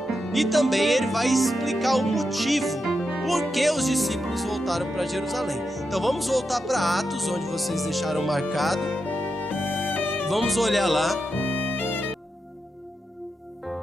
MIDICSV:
0, 0, Header, 1, 4, 480
1, 0, Start_track
1, 0, Key_signature, -2, "minor"
1, 0, Tempo, 461894
1, 1037, Time_signature, 4, 2, 24, 8
1, 4414, Tempo, 502934
1, 6814, Tempo, 458365
1, 12447, End_track
2, 0, Start_track
2, 0, Title_t, "Violin"
2, 0, Program_c, 0, 40
2, 97, Note_on_c, 0, 66, 62
2, 557, Note_off_c, 0, 66, 0
2, 569, Note_on_c, 0, 69, 75
2, 1516, Note_on_c, 0, 67, 65
2, 1531, Note_off_c, 0, 69, 0
2, 1998, Note_off_c, 0, 67, 0
2, 2014, Note_on_c, 0, 69, 68
2, 2468, Note_off_c, 0, 69, 0
2, 2475, Note_on_c, 0, 67, 68
2, 3419, Note_off_c, 0, 67, 0
2, 3425, Note_on_c, 0, 71, 63
2, 3903, Note_off_c, 0, 71, 0
2, 3922, Note_on_c, 0, 72, 64
2, 4403, Note_off_c, 0, 72, 0
2, 4422, Note_on_c, 0, 67, 60
2, 4894, Note_on_c, 0, 70, 53
2, 4909, Note_off_c, 0, 67, 0
2, 5335, Note_off_c, 0, 70, 0
2, 5383, Note_on_c, 0, 69, 59
2, 5459, Note_off_c, 0, 69, 0
2, 5636, Note_on_c, 0, 70, 46
2, 5866, Note_off_c, 0, 70, 0
2, 5874, Note_on_c, 0, 69, 59
2, 6340, Note_on_c, 0, 67, 59
2, 6354, Note_off_c, 0, 69, 0
2, 6580, Note_off_c, 0, 67, 0
2, 6584, Note_on_c, 0, 66, 47
2, 6810, Note_off_c, 0, 66, 0
2, 6819, Note_on_c, 0, 74, 72
2, 6903, Note_off_c, 0, 74, 0
2, 7054, Note_on_c, 0, 70, 68
2, 7552, Note_on_c, 0, 72, 68
2, 7568, Note_off_c, 0, 70, 0
2, 7797, Note_on_c, 0, 74, 78
2, 7812, Note_off_c, 0, 72, 0
2, 8027, Note_off_c, 0, 74, 0
2, 8034, Note_on_c, 0, 72, 67
2, 8263, Note_off_c, 0, 72, 0
2, 8270, Note_on_c, 0, 72, 76
2, 8354, Note_off_c, 0, 72, 0
2, 8513, Note_on_c, 0, 74, 74
2, 8728, Note_on_c, 0, 72, 82
2, 8744, Note_off_c, 0, 74, 0
2, 9200, Note_off_c, 0, 72, 0
2, 9206, Note_on_c, 0, 70, 80
2, 9691, Note_on_c, 0, 79, 98
2, 9707, Note_off_c, 0, 70, 0
2, 10170, Note_on_c, 0, 75, 110
2, 10186, Note_off_c, 0, 79, 0
2, 10409, Note_on_c, 0, 74, 88
2, 10424, Note_off_c, 0, 75, 0
2, 10633, Note_off_c, 0, 74, 0
2, 10639, Note_on_c, 0, 75, 107
2, 10723, Note_off_c, 0, 75, 0
2, 10872, Note_on_c, 0, 72, 99
2, 11342, Note_on_c, 0, 74, 88
2, 11358, Note_off_c, 0, 72, 0
2, 11590, Note_off_c, 0, 74, 0
2, 11606, Note_on_c, 0, 75, 94
2, 12086, Note_on_c, 0, 77, 97
2, 12102, Note_off_c, 0, 75, 0
2, 12321, Note_off_c, 0, 77, 0
2, 12328, Note_on_c, 0, 75, 78
2, 12412, Note_off_c, 0, 75, 0
2, 12447, End_track
3, 0, Start_track
3, 0, Title_t, "Grand piano"
3, 0, Program_c, 1, 0
3, 0, Control_c, 1, 64, 127
3, 0, Note_on_c, 1, 42, 55
3, 0, Note_on_c, 1, 54, 40
3, 0, Note_on_c, 1, 62, 45
3, 0, Note_on_c, 1, 69, 53
3, 0, Note_on_c, 1, 74, 50
3, 0, Note_on_c, 1, 86, 51
3, 93, Note_off_c, 1, 42, 0
3, 93, Note_on_c, 1, 42, 51
3, 163, Note_off_c, 1, 74, 0
3, 225, Note_off_c, 1, 54, 0
3, 225, Note_on_c, 1, 54, 42
3, 332, Note_off_c, 1, 62, 0
3, 332, Note_on_c, 1, 62, 47
3, 406, Note_off_c, 1, 54, 0
3, 451, Note_off_c, 1, 69, 0
3, 451, Note_on_c, 1, 69, 48
3, 519, Note_off_c, 1, 62, 0
3, 578, Note_off_c, 1, 86, 0
3, 578, Note_on_c, 1, 86, 52
3, 638, Note_off_c, 1, 69, 0
3, 703, Note_on_c, 1, 74, 51
3, 760, Note_off_c, 1, 86, 0
3, 816, Note_on_c, 1, 69, 45
3, 881, Note_off_c, 1, 74, 0
3, 930, Note_on_c, 1, 74, 48
3, 997, Note_off_c, 1, 69, 0
3, 1009, Note_off_c, 1, 42, 0
3, 1043, Note_off_c, 1, 74, 0
3, 1043, Note_on_c, 1, 43, 56
3, 1056, Control_c, 1, 64, 0
3, 1166, Note_on_c, 1, 50, 42
3, 1207, Control_c, 1, 64, 127
3, 1285, Note_on_c, 1, 62, 47
3, 1352, Note_off_c, 1, 50, 0
3, 1404, Note_on_c, 1, 67, 46
3, 1471, Note_off_c, 1, 62, 0
3, 1528, Note_on_c, 1, 86, 53
3, 1591, Note_off_c, 1, 67, 0
3, 1642, Note_on_c, 1, 74, 48
3, 1714, Note_off_c, 1, 86, 0
3, 1759, Note_on_c, 1, 67, 55
3, 1832, Note_off_c, 1, 74, 0
3, 1871, Note_on_c, 1, 74, 53
3, 1950, Note_off_c, 1, 67, 0
3, 1972, Note_off_c, 1, 43, 0
3, 1991, Note_on_c, 1, 43, 51
3, 2067, Note_off_c, 1, 74, 0
3, 2113, Note_on_c, 1, 50, 44
3, 2239, Note_on_c, 1, 62, 45
3, 2309, Note_off_c, 1, 50, 0
3, 2347, Note_on_c, 1, 67, 51
3, 2432, Note_off_c, 1, 62, 0
3, 2464, Note_on_c, 1, 86, 54
3, 2547, Note_off_c, 1, 67, 0
3, 2590, Note_on_c, 1, 74, 47
3, 2666, Note_off_c, 1, 86, 0
3, 2711, Note_on_c, 1, 67, 47
3, 2789, Note_off_c, 1, 74, 0
3, 2832, Note_on_c, 1, 74, 47
3, 2909, Note_off_c, 1, 67, 0
3, 2931, Note_off_c, 1, 43, 0
3, 2947, Note_on_c, 1, 41, 57
3, 2958, Note_off_c, 1, 74, 0
3, 2984, Control_c, 1, 64, 0
3, 3080, Note_on_c, 1, 53, 43
3, 3135, Control_c, 1, 64, 127
3, 3193, Note_on_c, 1, 62, 47
3, 3274, Note_off_c, 1, 53, 0
3, 3329, Note_on_c, 1, 67, 45
3, 3390, Note_off_c, 1, 62, 0
3, 3448, Note_on_c, 1, 83, 52
3, 3519, Note_off_c, 1, 67, 0
3, 3556, Note_on_c, 1, 74, 46
3, 3638, Note_off_c, 1, 83, 0
3, 3667, Note_on_c, 1, 67, 47
3, 3751, Note_off_c, 1, 74, 0
3, 3780, Note_on_c, 1, 71, 47
3, 3866, Note_off_c, 1, 67, 0
3, 3885, Note_off_c, 1, 41, 0
3, 3911, Note_off_c, 1, 71, 0
3, 3914, Note_on_c, 1, 39, 54
3, 3943, Control_c, 1, 64, 0
3, 4032, Note_on_c, 1, 51, 39
3, 4144, Control_c, 1, 64, 127
3, 4149, Note_on_c, 1, 67, 45
3, 4233, Note_off_c, 1, 51, 0
3, 4279, Note_on_c, 1, 72, 43
3, 4355, Note_off_c, 1, 67, 0
3, 4402, Note_on_c, 1, 84, 49
3, 4479, Note_off_c, 1, 72, 0
3, 4530, Note_on_c, 1, 79, 41
3, 4596, Note_off_c, 1, 84, 0
3, 4638, Note_on_c, 1, 67, 39
3, 4721, Note_off_c, 1, 79, 0
3, 4767, Note_on_c, 1, 72, 39
3, 4837, Note_off_c, 1, 67, 0
3, 4860, Note_off_c, 1, 39, 0
3, 4889, Note_on_c, 1, 38, 51
3, 4891, Note_off_c, 1, 72, 0
3, 4911, Control_c, 1, 64, 0
3, 5013, Note_on_c, 1, 50, 37
3, 5101, Control_c, 1, 64, 127
3, 5139, Note_on_c, 1, 62, 40
3, 5211, Note_off_c, 1, 50, 0
3, 5256, Note_on_c, 1, 67, 40
3, 5335, Note_off_c, 1, 62, 0
3, 5392, Note_on_c, 1, 82, 40
3, 5453, Note_off_c, 1, 67, 0
3, 5503, Note_on_c, 1, 74, 40
3, 5581, Note_off_c, 1, 82, 0
3, 5620, Note_on_c, 1, 67, 44
3, 5697, Note_off_c, 1, 74, 0
3, 5734, Note_on_c, 1, 70, 41
3, 5815, Note_off_c, 1, 67, 0
3, 5834, Note_off_c, 1, 38, 0
3, 5859, Note_off_c, 1, 70, 0
3, 5862, Note_on_c, 1, 38, 48
3, 5885, Control_c, 1, 64, 0
3, 5983, Note_on_c, 1, 45, 37
3, 6058, Control_c, 1, 64, 127
3, 6104, Note_on_c, 1, 62, 38
3, 6174, Note_off_c, 1, 45, 0
3, 6233, Note_on_c, 1, 66, 41
3, 6294, Note_off_c, 1, 62, 0
3, 6350, Note_on_c, 1, 81, 44
3, 6418, Note_off_c, 1, 66, 0
3, 6457, Note_on_c, 1, 74, 38
3, 6536, Note_off_c, 1, 81, 0
3, 6580, Note_on_c, 1, 66, 36
3, 6650, Note_off_c, 1, 74, 0
3, 6698, Note_on_c, 1, 69, 35
3, 6767, Note_off_c, 1, 66, 0
3, 6783, Note_off_c, 1, 38, 0
3, 6811, Note_on_c, 1, 31, 46
3, 6813, Note_off_c, 1, 69, 0
3, 6813, Note_on_c, 1, 43, 50
3, 6834, Control_c, 1, 64, 0
3, 6992, Control_c, 1, 64, 127
3, 7295, Note_on_c, 1, 55, 38
3, 7296, Note_on_c, 1, 62, 39
3, 7301, Note_on_c, 1, 70, 41
3, 7742, Note_off_c, 1, 55, 0
3, 7742, Note_off_c, 1, 62, 0
3, 7745, Note_off_c, 1, 70, 0
3, 7757, Note_off_c, 1, 31, 0
3, 7758, Note_off_c, 1, 43, 0
3, 7780, Note_on_c, 1, 30, 49
3, 7784, Note_on_c, 1, 42, 52
3, 7805, Control_c, 1, 64, 0
3, 7989, Control_c, 1, 64, 127
3, 8257, Note_on_c, 1, 57, 40
3, 8266, Note_on_c, 1, 62, 44
3, 8271, Note_on_c, 1, 72, 42
3, 8693, Note_off_c, 1, 57, 0
3, 8697, Note_off_c, 1, 62, 0
3, 8700, Note_off_c, 1, 72, 0
3, 8706, Note_off_c, 1, 30, 0
3, 8709, Note_off_c, 1, 42, 0
3, 8734, Note_on_c, 1, 43, 55
3, 8735, Note_on_c, 1, 31, 50
3, 8759, Control_c, 1, 64, 0
3, 8912, Control_c, 1, 64, 127
3, 9209, Note_on_c, 1, 55, 48
3, 9212, Note_on_c, 1, 62, 45
3, 9217, Note_on_c, 1, 74, 46
3, 9648, Note_off_c, 1, 55, 0
3, 9649, Note_off_c, 1, 62, 0
3, 9652, Note_off_c, 1, 74, 0
3, 9662, Note_off_c, 1, 31, 0
3, 9662, Note_off_c, 1, 43, 0
3, 9690, Note_on_c, 1, 43, 54
3, 9691, Note_on_c, 1, 31, 59
3, 10164, Note_on_c, 1, 55, 52
3, 10169, Note_on_c, 1, 62, 49
3, 10174, Note_on_c, 1, 74, 55
3, 10598, Note_off_c, 1, 55, 0
3, 10601, Note_off_c, 1, 62, 0
3, 10604, Note_off_c, 1, 74, 0
3, 10611, Note_off_c, 1, 43, 0
3, 10612, Note_off_c, 1, 31, 0
3, 10639, Note_on_c, 1, 48, 61
3, 10640, Note_on_c, 1, 36, 71
3, 10660, Control_c, 1, 64, 0
3, 10815, Control_c, 1, 64, 127
3, 11116, Note_on_c, 1, 55, 53
3, 11122, Note_on_c, 1, 63, 52
3, 11126, Note_on_c, 1, 72, 58
3, 11554, Note_off_c, 1, 55, 0
3, 11557, Note_off_c, 1, 63, 0
3, 11559, Note_off_c, 1, 72, 0
3, 11567, Note_off_c, 1, 36, 0
3, 11567, Note_off_c, 1, 48, 0
3, 11590, Note_on_c, 1, 36, 67
3, 11591, Note_on_c, 1, 48, 62
3, 11618, Control_c, 1, 64, 0
3, 11806, Control_c, 1, 64, 127
3, 12088, Note_on_c, 1, 57, 49
3, 12094, Note_on_c, 1, 63, 46
3, 12095, Note_on_c, 1, 72, 51
3, 12447, Note_off_c, 1, 36, 0
3, 12447, Note_off_c, 1, 48, 0
3, 12447, Note_off_c, 1, 57, 0
3, 12447, Note_off_c, 1, 63, 0
3, 12447, Note_off_c, 1, 72, 0
3, 12447, End_track
4, 0, Start_track
4, 0, Title_t, "Cello"
4, 0, Program_c, 2, 42
4, 88, Note_on_c, 2, 58, 80
4, 171, Note_off_c, 2, 58, 0
4, 323, Note_on_c, 2, 57, 83
4, 549, Note_on_c, 2, 60, 84
4, 564, Note_off_c, 2, 57, 0
4, 789, Note_off_c, 2, 60, 0
4, 795, Note_on_c, 2, 62, 81
4, 1023, Note_off_c, 2, 62, 0
4, 1029, Note_on_c, 2, 58, 82
4, 1112, Note_off_c, 2, 58, 0
4, 1269, Note_on_c, 2, 60, 85
4, 1506, Note_on_c, 2, 58, 81
4, 1522, Note_off_c, 2, 60, 0
4, 1984, Note_on_c, 2, 57, 87
4, 2000, Note_off_c, 2, 58, 0
4, 2229, Note_on_c, 2, 55, 80
4, 2245, Note_off_c, 2, 57, 0
4, 2476, Note_off_c, 2, 55, 0
4, 2483, Note_on_c, 2, 58, 73
4, 2567, Note_off_c, 2, 58, 0
4, 2713, Note_on_c, 2, 62, 81
4, 2796, Note_off_c, 2, 62, 0
4, 2949, Note_on_c, 2, 65, 90
4, 3032, Note_off_c, 2, 65, 0
4, 3187, Note_on_c, 2, 63, 77
4, 3431, Note_off_c, 2, 63, 0
4, 3438, Note_on_c, 2, 62, 81
4, 3671, Note_off_c, 2, 62, 0
4, 3678, Note_on_c, 2, 62, 70
4, 3761, Note_off_c, 2, 62, 0
4, 3916, Note_on_c, 2, 60, 77
4, 4163, Note_on_c, 2, 55, 68
4, 4179, Note_off_c, 2, 60, 0
4, 4410, Note_on_c, 2, 58, 75
4, 4425, Note_off_c, 2, 55, 0
4, 4645, Note_on_c, 2, 60, 63
4, 4659, Note_off_c, 2, 58, 0
4, 4890, Note_off_c, 2, 60, 0
4, 4895, Note_on_c, 2, 62, 74
4, 6314, Note_off_c, 2, 62, 0
4, 6812, Note_on_c, 2, 70, 62
4, 7266, Note_off_c, 2, 70, 0
4, 7296, Note_on_c, 2, 67, 52
4, 7780, Note_on_c, 2, 69, 65
4, 7795, Note_off_c, 2, 67, 0
4, 8735, Note_off_c, 2, 69, 0
4, 8741, Note_on_c, 2, 70, 68
4, 9206, Note_off_c, 2, 70, 0
4, 9225, Note_on_c, 2, 67, 62
4, 9688, Note_off_c, 2, 67, 0
4, 9693, Note_on_c, 2, 62, 67
4, 10175, Note_on_c, 2, 67, 74
4, 10191, Note_off_c, 2, 62, 0
4, 10640, Note_on_c, 2, 65, 80
4, 10655, Note_off_c, 2, 67, 0
4, 11118, Note_on_c, 2, 63, 73
4, 11134, Note_off_c, 2, 65, 0
4, 11593, Note_off_c, 2, 63, 0
4, 11599, Note_on_c, 2, 60, 69
4, 12075, Note_off_c, 2, 60, 0
4, 12086, Note_on_c, 2, 69, 71
4, 12447, Note_off_c, 2, 69, 0
4, 12447, End_track
0, 0, End_of_file